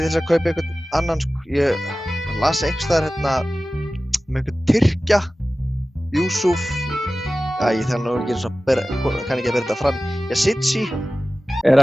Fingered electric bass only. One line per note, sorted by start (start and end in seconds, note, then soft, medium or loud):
0.01 0.24 E2 medium
0.38 0.50 F2 medium
0.57 0.80 E2 medium
0.94 1.06 B1 medium
1.13 1.36 C2 medium
1.50 1.61 E2 medium
1.69 1.92 G2 medium
2.06 2.17 F2 medium
2.24 2.47 G1 medium
2.62 2.73 B1 medium
2.80 3.03 G1 medium
3.17 3.29 D2 medium
3.36 3.59 F2 medium
3.73 3.84 D2 medium
3.91 4.14 B1 medium
4.28 4.40 C2 medium
4.47 4.70 E2 medium
4.84 4.95 F2 medium
5.02 5.25 E2 medium
5.40 5.51 B1 medium
5.58 5.81 C2 medium
5.95 6.07 E2 medium
6.14 6.37 G2 medium
6.51 6.62 F2 medium
6.69 6.92 D2 loud
7.06 7.18 F#2 medium
7.25 7.47 D2 medium
7.62 7.73 A2 medium
7.80 8.03 C3 medium
8.16 8.28 A2 medium
8.35 8.58 F#2 medium
8.72 8.83 G2 medium
8.91 9.13 C2 medium
9.27 9.39 A2 medium
9.46 9.68 A2 medium
9.82 9.94 E2 medium
10.01 10.24 F2 medium
10.38 10.49 A2 medium
10.56 10.79 C3 medium
10.93 11.04 F#1 medium
11.11 11.34 G1 loud
11.48 11.59 B1 medium